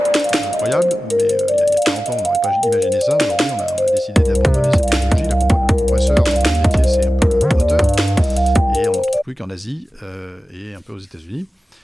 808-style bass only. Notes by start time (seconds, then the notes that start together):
4.16 C2
4.45 C3
4.73 C2
5.12 C2
5.50 C2
5.69 C2
6.17 C2
6.45 D#2
6.64 C2
7.22 C2
7.41 D#3
7.51 D#2
7.79 G2
8.17 C2
8.56 C2